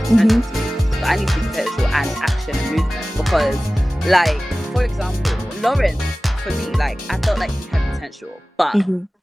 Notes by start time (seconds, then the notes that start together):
Already playing: F3 A3 C4 D#4 A4 C5 D#5 F5 D#6
0.04 A1, open hi-hat, shaker
0.18 closed hi-hat, shaker
0.30 kick, clap, closed hi-hat, shaker
0.42 closed hi-hat, shaker
0.53 A1 F3 A3 C4 D#4 A4 C5 D#5 F5, open hi-hat, shaker
0.67 closed hi-hat, shaker
0.79 muted fingered electric bass stroke, kick, closed hi-hat, shaker
0.92 C2 A4 C5 D#5 F5, closed hi-hat, shaker
1.05 open hi-hat, shaker
1.17 closed hi-hat, shaker
1.28 A4 C5 D#5 F5, kick, clap, closed hi-hat, shaker
1.42 closed hi-hat, high conga, shaker
1.53 open hi-hat, shaker
1.66 closed hi-hat, high woodblock, shaker
1.78 F#1 F#3 A#3 C#4 F4 F#4 A#4 C#5 F5 A#5, kick, closed hi-hat, shaker
1.91 open hi-hat, shaker
2.03 A#1, open hi-hat, shaker
2.16 closed hi-hat, high conga, high woodblock, shaker
2.27 kick, clap, closed hi-hat, shaker
2.41 closed hi-hat, shaker
2.52 A#1 F#3 G#3 C4 D#4 F#4 A#4 C#5 F5, open hi-hat, shaker
2.65 closed hi-hat, high conga, shaker
2.77 G#4 F#5 C6, kick, closed hi-hat, low conga, high woodblock, shaker
2.89 F#4 G#4 C5 D#5, closed hi-hat, shaker
3.02 open hi-hat, shaker
3.15 G#1, closed hi-hat, shaker
3.26 F#4 G#4 C5 D#5, kick, clap, closed hi-hat, shaker
3.40 G#2, clap, closed hi-hat, high conga, high woodblock, shaker
3.52 C2, open hi-hat, shaker
3.65 G#2, closed hi-hat, shaker
3.76 C#2 C#3 F3 G#3 F4, kick, closed hi-hat
3.90 closed hi-hat
4.01 F2 F4 C5 C#5, open hi-hat
4.14 closed hi-hat
4.26 muted clean electric guitar stroke, kick, clap, closed hi-hat
4.38 F4 C5 C#5, closed hi-hat
4.50 F2 C#3 F3 G#3 F4, open hi-hat
4.64 muted clean electric guitar stroke, closed hi-hat
4.76 muted fingered electric bass stroke, kick, closed hi-hat
4.89 G#1, closed hi-hat
5.01 open hi-hat
5.14 closed hi-hat
5.25 kick, clap, closed hi-hat
5.38 muted clean electric guitar stroke, closed hi-hat, high conga
5.50 muted clean electric guitar stroke, open hi-hat
5.63 muted clean electric guitar stroke, closed hi-hat, high woodblock
5.75 A#1 F3 G#3 A#3 C#4 G#4, kick, closed hi-hat
5.88 open hi-hat
5.99 D#2 G#4 A#4 C#5, open hi-hat
6.13 closed hi-hat
6.24 muted clean electric guitar stroke, kick, clap, closed hi-hat
6.37 G#4 A#4 C#5, closed hi-hat
6.49 D#2 F3 G#3 A#3 C#4 A#4, open hi-hat
6.62 muted clean electric guitar stroke, closed hi-hat, high conga
6.74 kick, closed hi-hat, high woodblock
6.88 closed hi-hat
6.99 open hi-hat
7.12 A#1, closed hi-hat
7.24 kick, clap, closed hi-hat
7.37 muted clean electric guitar stroke, clap, closed hi-hat, high conga, high woodblock
7.48 C#2, muted clean electric guitar stroke, open hi-hat
7.61 muted clean electric guitar stroke, closed hi-hat
7.72 C#2 C#3 F3 G#3 C4 F4 C5 C#5, kick